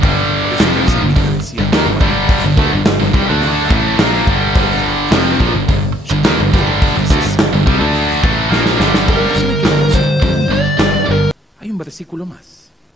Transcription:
<<
  \new Staff \with { instrumentName = "Lead electric guitar" } { \time 4/4 \key g \minor \tempo 4 = 106 r1 | r1 | r1 | r1 |
bes'4. c''4 d''4 bes'8 | }
  \new Staff \with { instrumentName = "Distorted electric guitar" } { \clef bass \time 4/4 \key g \minor <g, d g>4 <f, c f>8 <bes, f>16 <g, d>16 <g, d>8 r16 <g, d>16 <ees bes>16 <g, d>16 <g, d g>8~ | <g, d g>16 <g, d>16 <d a>16 <g, d>8 <g, d>16 <c g>16 <d a d'>8. <a, e a>8 <bes, f bes>8 <g, d g>8 | <g, d g>4 <f, c f>8 <bes, f>16 <g, d>16 <g, d>8 r16 <g, d>16 <ees bes>16 <g, d>16 <g, d g>8~ | <g, d g>16 <g, d>16 <d a>16 <g, d>8 <g, d>16 <c g>16 <d a d'>8. <a, e a>8 <bes, f bes>8 <g, d g>8 |
<g, d g>8 <g, d>8 <g, d>8 <g, d>8 <g, d>8 <g, d>8 <g, d>8 <g, d>8 | }
  \new Staff \with { instrumentName = "Distorted electric guitar" } { \clef bass \time 4/4 \key g \minor <g, d g>4 <f, c f>8 <bes, f>16 <g, d>16 <g, d>8 r16 <g, d>16 <ees bes>16 <g, d>16 <g, d g>8~ | <g, d g>16 <g, d>16 <d a>16 <g, d>8 <g, d>16 <c g>16 <d a d'>8. <a, e a>8 <bes, f bes>8 <g, d g>8 | <g, d g>4 <f, c f>8 <bes, f>16 <g, d>16 <g, d>8 r16 <g, d>16 <ees bes>16 <g, d>16 <g, d g>8~ | <g, d g>16 <g, d>16 <d a>16 <g, d>8 <g, d>16 <c g>16 <d a d'>8. <a, e a>8 <bes, f bes>8 <g, d g>8 |
<g, d g>8 <g, d>8 <g, d>8 <g, d>8 <g, d>8 <g, d>8 <g, d>8 <g, d>8 | }
  \new Staff \with { instrumentName = "Picked electric bass" } { \clef bass \time 4/4 \key g \minor g,,4 f,,8 bes,,16 g,,16 g,,8 r16 g,,16 ees,16 g,,16 g,,8~ | g,,16 g,,16 d,16 g,,8 g,,16 c,16 d,8. a,,8 bes,,8 g,,8 | g,,4 f,,8 bes,,16 g,,16 g,,8 r16 g,,16 ees,16 g,,16 g,,8~ | g,,16 g,,16 d,16 g,,8 g,,16 c,16 d,8. a,,8 bes,,8 g,,8 |
g,,8 g,,8 g,,4 f,8 g,,8 g,,8 g,,8 | }
  \new DrumStaff \with { instrumentName = "Drums" } \drummode { \time 4/4 <hho bd>4 <hho sn>8 bd8 <hho bd>4 <hho sn>8 bd8 | <hho bd>8 bd8 <hho sn>8 bd8 hho8 bd8 <hho sn>8 bd8 | <hho bd>4 <hho sn>8 bd8 <hho bd>4 <hho sn>8 bd8 | <hho bd>8 bd8 <hho sn>8 bd8 hho8 bd8 sn16 sn16 sn16 sn16 |
<hho bd>4 <hho sn>8 bd8 <hho bd>4 <hho sn>4 | }
>>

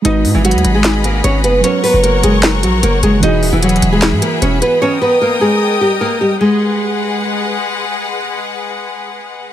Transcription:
<<
  \new Staff \with { instrumentName = "String section" } { \time 4/4 \key gis \minor \tempo 4 = 151 << { <gis' dis'' b''>1 | <ais' cis'' cis'''>1 | <gis' e'' b''>1 | <ais' dis'' dis'''>1 |
<gis gis' b' fis''>1~ | <gis gis' b' fis''>1 | } \\ { fis''1~ | fis''1~ | fis''1 | g''1 |
r1 | r1 | } >> }
  \new Staff \with { instrumentName = "Synth keys" } { \time 4/4 \key gis \minor <gis dis' fis' b'>1 | <fis fis' ais' cis''>1 | <e e' fis' gis'>1 | r1 |
r1 | r1 | }
  \new Staff \with { instrumentName = "Nylon-string guitar" } { \time 4/4 \key gis \minor <dis' dis''>8. <e e'>16 <fis fis'>8. <gis gis'>8. <ais ais'>8 <cis' cis''>8 <b b'>8 | <cis' cis''>8 <b b'>8 <ais ais'>8 <gis gis'>4 <fis fis'>8 <ais ais'>8 <gis gis'>8 | <dis' dis''>8. <e e'>16 <fis fis'>8. <gis gis'>8. <ais ais'>8 <cis' cis''>8 <b b'>8 | <cis' cis''>8 <b b'>8 <ais ais'>8 <gis gis'>4 <g g'>8 <ais ais'>8 <g g'>8 |
gis2. r4 | r1 | }
  \new Staff \with { instrumentName = "808-style bass" } { \clef bass \time 4/4 \key gis \minor gis,,8 gis,16 gis,,8 dis,16 gis,,4. gis,,8 fis,,8 | r8. fis,,8. fis,,4 ais,,8 fis,,8 fis,,8 | e,,8 dis,,16 e,,8. e,,8. gis,16 r8 e,,8 r8 | r1 |
r1 | r1 | }
  \new DrumStaff \with { instrumentName = "Drums" } \drummode { \time 4/4 hh8 hho8 \tuplet 3/2 { hh16 hh16 hh16 hh16 r16 r16 } <hc hh sn>8 hh8 hh8 hh8 | hh8 hho8 hh8 hh8 <hc hh sn>8 hh8 hh8 hh8 | hh8 hho8 \tuplet 3/2 { hh16 hh16 hh16 hh16 r16 r16 } <hc hh sn>8 hh8 hh8 hh8 | r4 r4 r4 r4 |
r4 r4 r4 r4 | r4 r4 r4 r4 | }
>>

